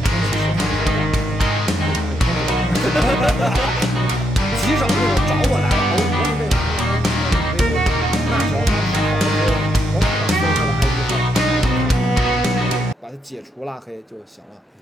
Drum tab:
RD |xxxxxxxx|xxxxxxxx|xxxxxxxx|xxxxxxxx|
SD |--o---o-|--o---o-|-oo---o-|--o---o-|
BD |o--ooo--|o--ooo--|o--ooo--|o--ooo--|

RD |xxxxxxxx|xxxxxxxx|
SD |-oo---o-|--o---o-|
BD |o--ooo--|o--ooo--|